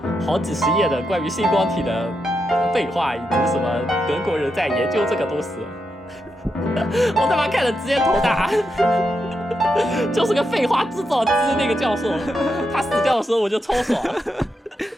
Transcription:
0.03 F2 C3 E3 A3
0.62 E5 A5 C6
1.39 C3 D3 F3
1.43 C5 E5 A5
2.25 G5
2.49 A4 C5 F5
3.30 F#2 E3 A#3 C4 C5 E5 G#5
3.89 A#4 C5 F#5
4.67 F#3 C4 D#5
4.96 A#4 C5 E5
6.55 F2 E3
6.62 G3 A3
7.16 C5 E5 A5
7.97 C5 E5 G5
8.78 F3 F5
8.82 A3 A4 C5
9.60 A5
9.65 D5 F5
9.84 B2 F3
9.91 A3 D4
11.27 B4 D5 G#5
11.51 E2 E3 G#3
11.56 D4
12.35 E4 C#5
12.61 G#4
12.90 B4 D5

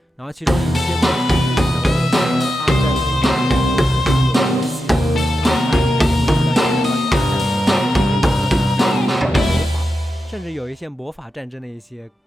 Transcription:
0.46 E2 B2 E3, kick, open hi-hat
0.74 E2 B2 A4, open hi-hat
1.02 E2 B2 B4, snare, open hi-hat
1.29 E2 B2 E3, kick, open hi-hat
1.57 E2 B2 D#5, kick, open hi-hat
1.85 E2 B2 E3 E5, kick, open hi-hat
2.12 E2 B2 E3, snare, open hi-hat
2.40 E2 B2 D#5, open hi-hat
2.67 C2 C3 D#3 G3 C5, kick, open hi-hat
2.95 C3 D#3, open hi-hat
3.23 C3 D#3 C5, snare, open hi-hat
3.50 C2 C3 D#3 G3, kick, open hi-hat
3.78 C2 C3 D#3, kick, open hi-hat
4.06 C2 C3 D#3, kick, open hi-hat
4.34 C3 D#3 G3, snare, open hi-hat
4.62 C3 D#3, open hi-hat
4.89 D#2 D#3 A#3 D#4, kick, open hi-hat
5.16 D#3 A#3 A4, open hi-hat
5.44 D#3 A#3 A#4, snare, open hi-hat
5.72 D#2 D#3 A#3 D#4, kick, open hi-hat
6.00 D#2 D#3 A#3 A#4, kick, open hi-hat
6.28 D#3 A#3, kick, open hi-hat
6.54 D#3 A#3 D#4 A4, snare, open hi-hat
6.84 D#3 A#3 D#5, open hi-hat
7.11 G2 D3 G3 A#4, kick, open hi-hat
7.39 G2 D3, open hi-hat
7.67 G2 D3, snare, open hi-hat
7.95 G2 D3 G3, kick, open hi-hat
8.23 G2 D3, kick, open hi-hat
8.51 G2 D3, kick, open hi-hat
8.78 G2 D3 G3, snare, open hi-hat
9.07 G2 D3, snare
9.21 floor tom
9.35 E1 E2 B2 E3 G3 B3 E4, kick, floor tom, open hi-hat

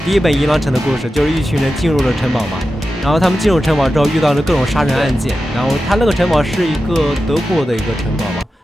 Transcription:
Already playing: A1 A2 E3 A3
0.13 D1 D2 A2, kick
0.33 C2 C3 G3 C4, kick, ride bell
0.54 D1 D2 A2, kick
0.75 A1 A2 E3 A3, snare, ride bell
0.96 muted distorted electric guitar stroke, muted fingered electric bass stroke
1.16 D1 D2 A2 D3, kick, ride bell
1.36 D1 D2 A2, kick
1.56 F1 F2 C3 F3, snare, ride bell
1.78 D1 D2 A2, kick
1.99 D1 D2 A2 D3, kick, ride bell
2.39 E1 E2 B2 E3, snare, ride bell
2.61 D1 D2 A2, kick
2.82 A#1 A#2 F3 A#3, kick, ride bell
3.03 D1 D2 A2, kick
3.24 A1 A2 E3 A3, snare, ride bell
3.44 D1 D2 A2, kick
3.64 C2 C3 G3 C4, kick, ride bell
3.85 D1 D2 A2, kick
4.05 A1 A2 E3 A3, snare, ride bell
4.27 muted fingered electric bass stroke, muted distorted electric guitar stroke, snare
4.37 floor tom
4.47 D1 D2 A2 D3, kick, crash, ride bell
4.68 D1 D2 A2, kick
4.88 F1 F2 C3 F3, snare, ride bell
5.09 D1 D2 A2, kick
5.29 D1 D2 A2 D3, kick, ride bell
5.70 E1 E2 B2 E3, snare, ride bell
5.92 D1 D2 A2, kick
6.11 A#1 A#2 F3 A#3, kick, ride bell
6.33 D1 D2 A2, kick
6.53 A1 A2 E3 A3, snare, ride bell
6.75 D1 D2 A2, kick
6.96 C2 C3 G3 C4, kick, ride bell
7.16 D1 D2 A2, kick
7.37 A1 A2 E3 A3, snare, ride bell
7.57 muted fingered electric bass stroke, muted distorted electric guitar stroke
7.78 G1 G2 D3 G3, kick, ride bell
7.99 G1 G2 D3, kick
8.18 A#1 A#2 F3 A#3, snare, ride bell

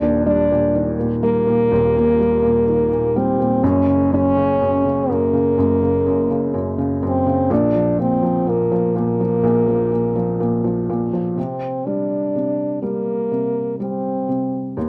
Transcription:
Already playing: D#1 D#2 D4
0.02 A#2
0.26 G3 D4
0.51 A#2
0.75 D#3
0.99 A#2
1.23 G3 A#3
1.47 A#2
1.71 D#1 D#2
1.96 A#2
2.20 G3
2.43 A#2
2.68 D#3
2.91 A#2
3.16 G3 C4
3.40 A#2
3.63 F#1 F#2 C#4
3.87 C#3
4.12 F#2 C#4
4.37 C#3
4.61 F#2
4.85 C#3
5.09 F#2 A#3
5.33 C#3
5.58 F#1 F#2
5.82 C#3
6.06 F#2
6.30 C#3
6.54 F#2
6.78 C#3
7.02 F#2 C4
7.26 C#3
7.50 A#1 A#2 D4
7.75 F3
7.99 A#2 C4
8.22 F3
8.47 A#2 A#3
8.72 F3
8.96 A#2 A#3
9.21 F3
9.43 A#1 A#2
9.68 F3
9.92 A#2
10.16 F3
10.40 A#2
10.64 F3
10.90 A#2
11.13 F3
11.37 C3 C4
11.86 G3 D4
12.36 C3
12.83 G3 A#3
13.32 C3
13.79 G3 C4
14.29 C3
14.77 D#2

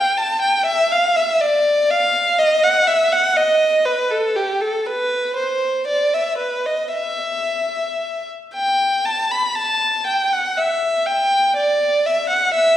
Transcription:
Already playing: G5
0.17 A5
0.42 G5
0.66 E5
0.92 F5
1.16 E5
1.41 D5
1.90 F5
2.39 D#5
2.63 F#5
2.87 E5
3.12 F#5
3.36 D#5
3.85 B4
4.11 A4
4.36 G4
4.61 A4
4.86 B4
5.36 C5
5.88 D5
6.14 E5
6.38 B4
6.66 D#5
6.93 E5
8.54 G5
9.05 A5
9.31 B5
9.55 A5
10.07 G5
10.33 F#5
10.57 E5
11.06 G5
11.57 D5
12.06 E5
12.30 F#5
12.54 E5

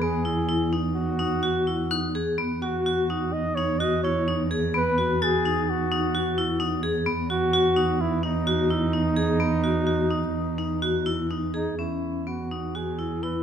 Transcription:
Already playing: E2
0.02 B3 G#4
0.25 E4
0.49 E4
0.73 D#4
0.95 F#4
1.19 D#4
1.43 F#4
1.67 E4
1.91 D#4 F#6
2.15 G#4
2.37 E2 B3
2.62 F#4
2.86 F#4
3.10 D#4
3.33 D#5
3.55 D#4 C#5
3.79 F#4 D#5
4.03 E4 C#5
4.28 D#4
4.51 G#4
4.74 B3 B4
4.98 F#4
5.22 F#4 G#4 A6
5.45 D#4
5.70 F#4
5.92 D#4
6.15 F#4
6.38 E4
6.60 D#4
6.83 G#4
7.06 E2 B3
7.30 F#4
7.53 F#4
7.76 D#4
8.01 E4
8.23 D#4
8.47 F#4
8.70 E4
8.93 D#4
9.16 G#4
9.40 B3
9.64 F#4
9.87 F#4
10.10 D#4
10.58 D#4
10.82 F#4
11.06 E4
11.31 D#4
11.54 D#4 G#4
11.78 E2 C#4 E4
12.27 B3 F#4
12.51 D#4
12.75 F#4 G#4
12.99 E4
13.23 E4 B4

